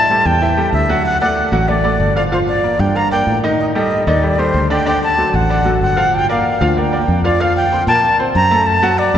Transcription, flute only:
0, 0, Header, 1, 2, 480
1, 0, Start_track
1, 0, Key_signature, -2, "minor"
1, 0, Tempo, 317628
1, 1585, Time_signature, 4, 2, 24, 8
1, 13861, End_track
2, 0, Start_track
2, 0, Title_t, "Flute"
2, 0, Program_c, 0, 73
2, 0, Note_on_c, 0, 81, 98
2, 395, Note_on_c, 0, 79, 94
2, 417, Note_off_c, 0, 81, 0
2, 1100, Note_off_c, 0, 79, 0
2, 1109, Note_on_c, 0, 76, 91
2, 1554, Note_off_c, 0, 76, 0
2, 1595, Note_on_c, 0, 78, 97
2, 1814, Note_off_c, 0, 78, 0
2, 1827, Note_on_c, 0, 78, 88
2, 2544, Note_on_c, 0, 74, 85
2, 2567, Note_off_c, 0, 78, 0
2, 3265, Note_off_c, 0, 74, 0
2, 3272, Note_on_c, 0, 74, 76
2, 3362, Note_off_c, 0, 74, 0
2, 3519, Note_on_c, 0, 72, 79
2, 3610, Note_off_c, 0, 72, 0
2, 3749, Note_on_c, 0, 74, 86
2, 4229, Note_on_c, 0, 79, 83
2, 4252, Note_off_c, 0, 74, 0
2, 4476, Note_on_c, 0, 82, 91
2, 4498, Note_off_c, 0, 79, 0
2, 4699, Note_off_c, 0, 82, 0
2, 4708, Note_on_c, 0, 79, 89
2, 5111, Note_off_c, 0, 79, 0
2, 5440, Note_on_c, 0, 75, 81
2, 5531, Note_off_c, 0, 75, 0
2, 5681, Note_on_c, 0, 75, 89
2, 6159, Note_on_c, 0, 74, 86
2, 6182, Note_off_c, 0, 75, 0
2, 6639, Note_on_c, 0, 72, 83
2, 6661, Note_off_c, 0, 74, 0
2, 7113, Note_off_c, 0, 72, 0
2, 7121, Note_on_c, 0, 79, 89
2, 7338, Note_off_c, 0, 79, 0
2, 7369, Note_on_c, 0, 79, 95
2, 7582, Note_off_c, 0, 79, 0
2, 7608, Note_on_c, 0, 81, 94
2, 8084, Note_on_c, 0, 78, 90
2, 8107, Note_off_c, 0, 81, 0
2, 8792, Note_off_c, 0, 78, 0
2, 8801, Note_on_c, 0, 78, 87
2, 9283, Note_on_c, 0, 79, 98
2, 9306, Note_off_c, 0, 78, 0
2, 9515, Note_off_c, 0, 79, 0
2, 9536, Note_on_c, 0, 77, 77
2, 10256, Note_on_c, 0, 79, 76
2, 10278, Note_off_c, 0, 77, 0
2, 10940, Note_off_c, 0, 79, 0
2, 10949, Note_on_c, 0, 74, 84
2, 11193, Note_on_c, 0, 77, 94
2, 11216, Note_off_c, 0, 74, 0
2, 11425, Note_off_c, 0, 77, 0
2, 11434, Note_on_c, 0, 79, 93
2, 11875, Note_off_c, 0, 79, 0
2, 11904, Note_on_c, 0, 81, 93
2, 12349, Note_off_c, 0, 81, 0
2, 12626, Note_on_c, 0, 82, 101
2, 13098, Note_on_c, 0, 81, 104
2, 13121, Note_off_c, 0, 82, 0
2, 13575, Note_on_c, 0, 74, 89
2, 13597, Note_off_c, 0, 81, 0
2, 13861, Note_off_c, 0, 74, 0
2, 13861, End_track
0, 0, End_of_file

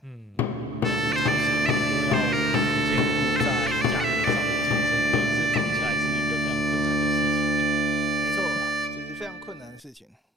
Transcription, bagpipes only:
0, 0, Header, 1, 2, 480
1, 0, Start_track
1, 0, Tempo, 431965
1, 427, Time_signature, 3, 2, 24, 8
1, 5704, Tempo, 421053
1, 11022, End_track
2, 0, Start_track
2, 0, Title_t, "Bagpipes"
2, 0, Program_c, 0, 109
2, 935, Note_on_c, 0, 69, 71
2, 1247, Note_off_c, 0, 69, 0
2, 1247, Note_on_c, 0, 74, 84
2, 1286, Note_off_c, 0, 74, 0
2, 1286, Note_on_c, 0, 72, 84
2, 1422, Note_off_c, 0, 72, 0
2, 1422, Note_on_c, 0, 74, 89
2, 1847, Note_off_c, 0, 74, 0
2, 1848, Note_on_c, 0, 76, 92
2, 1891, Note_off_c, 0, 76, 0
2, 1891, Note_on_c, 0, 74, 92
2, 2371, Note_off_c, 0, 74, 0
2, 2371, Note_on_c, 0, 72, 70
2, 2590, Note_off_c, 0, 72, 0
2, 2590, Note_on_c, 0, 70, 77
2, 2824, Note_off_c, 0, 70, 0
2, 2824, Note_on_c, 0, 69, 69
2, 3736, Note_off_c, 0, 69, 0
2, 3736, Note_on_c, 0, 72, 71
2, 3779, Note_off_c, 0, 72, 0
2, 3779, Note_on_c, 0, 69, 71
2, 4076, Note_off_c, 0, 69, 0
2, 4076, Note_on_c, 0, 74, 78
2, 4125, Note_off_c, 0, 74, 0
2, 4125, Note_on_c, 0, 72, 78
2, 4235, Note_off_c, 0, 72, 0
2, 4235, Note_on_c, 0, 74, 86
2, 4448, Note_off_c, 0, 74, 0
2, 4448, Note_on_c, 0, 78, 82
2, 4487, Note_off_c, 0, 78, 0
2, 4487, Note_on_c, 0, 76, 82
2, 4715, Note_off_c, 0, 76, 0
2, 4715, Note_on_c, 0, 74, 84
2, 6171, Note_off_c, 0, 74, 0
2, 6171, Note_on_c, 0, 76, 67
2, 6210, Note_off_c, 0, 76, 0
2, 6210, Note_on_c, 0, 74, 67
2, 9954, Note_off_c, 0, 74, 0
2, 11022, End_track
0, 0, End_of_file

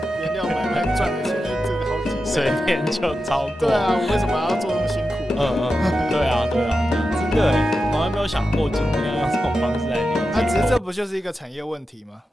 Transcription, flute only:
0, 0, Header, 1, 2, 480
1, 0, Start_track
1, 0, Key_signature, -6, "minor"
1, 0, Tempo, 404858
1, 997, Time_signature, 4, 2, 24, 8
1, 12775, End_track
2, 0, Start_track
2, 0, Title_t, "Flute"
2, 0, Program_c, 0, 73
2, 0, Note_on_c, 0, 75, 107
2, 476, Note_off_c, 0, 75, 0
2, 543, Note_on_c, 0, 78, 104
2, 782, Note_on_c, 0, 77, 93
2, 800, Note_off_c, 0, 78, 0
2, 1010, Note_off_c, 0, 77, 0
2, 1022, Note_on_c, 0, 78, 114
2, 1266, Note_on_c, 0, 75, 93
2, 1284, Note_off_c, 0, 78, 0
2, 1493, Note_off_c, 0, 75, 0
2, 1511, Note_on_c, 0, 73, 87
2, 1720, Note_off_c, 0, 73, 0
2, 1752, Note_on_c, 0, 71, 77
2, 2650, Note_off_c, 0, 71, 0
2, 3658, Note_on_c, 0, 75, 88
2, 4355, Note_on_c, 0, 78, 93
2, 4373, Note_off_c, 0, 75, 0
2, 4599, Note_on_c, 0, 77, 87
2, 4617, Note_off_c, 0, 78, 0
2, 4824, Note_off_c, 0, 77, 0
2, 4831, Note_on_c, 0, 80, 112
2, 5060, Note_off_c, 0, 80, 0
2, 5064, Note_on_c, 0, 78, 91
2, 5136, Note_off_c, 0, 78, 0
2, 5303, Note_on_c, 0, 77, 88
2, 5535, Note_off_c, 0, 77, 0
2, 5549, Note_on_c, 0, 75, 89
2, 6468, Note_off_c, 0, 75, 0
2, 7020, Note_on_c, 0, 78, 91
2, 7499, Note_on_c, 0, 75, 88
2, 7517, Note_off_c, 0, 78, 0
2, 7730, Note_off_c, 0, 75, 0
2, 7751, Note_on_c, 0, 77, 97
2, 8183, Note_off_c, 0, 77, 0
2, 8474, Note_on_c, 0, 78, 97
2, 8681, Note_off_c, 0, 78, 0
2, 8716, Note_on_c, 0, 80, 113
2, 9609, Note_off_c, 0, 80, 0
2, 10855, Note_on_c, 0, 78, 101
2, 11291, Note_off_c, 0, 78, 0
2, 11335, Note_on_c, 0, 75, 89
2, 12235, Note_off_c, 0, 75, 0
2, 12284, Note_on_c, 0, 77, 99
2, 12724, Note_off_c, 0, 77, 0
2, 12775, End_track
0, 0, End_of_file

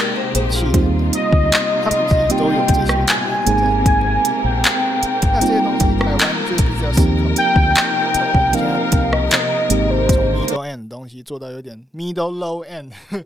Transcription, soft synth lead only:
0, 0, Header, 1, 2, 480
1, 0, Start_track
1, 0, Key_signature, -3, "major"
1, 0, Tempo, 779221
1, 456, Time_signature, 4, 2, 24, 8
1, 6506, End_track
2, 0, Start_track
2, 0, Title_t, "Soft synth lead"
2, 0, Program_c, 0, 80
2, 705, Note_on_c, 0, 75, 104
2, 1424, Note_on_c, 0, 79, 124
2, 1433, Note_off_c, 0, 75, 0
2, 1905, Note_on_c, 0, 80, 112
2, 1914, Note_off_c, 0, 79, 0
2, 2381, Note_off_c, 0, 80, 0
2, 2383, Note_on_c, 0, 80, 110
2, 2715, Note_off_c, 0, 80, 0
2, 2743, Note_on_c, 0, 79, 106
2, 4035, Note_off_c, 0, 79, 0
2, 4546, Note_on_c, 0, 79, 127
2, 5265, Note_on_c, 0, 77, 119
2, 5274, Note_off_c, 0, 79, 0
2, 5624, Note_on_c, 0, 75, 97
2, 5633, Note_off_c, 0, 77, 0
2, 5740, Note_off_c, 0, 75, 0
2, 5744, Note_on_c, 0, 75, 96
2, 6102, Note_on_c, 0, 72, 95
2, 6111, Note_off_c, 0, 75, 0
2, 6506, Note_off_c, 0, 72, 0
2, 6506, End_track
0, 0, End_of_file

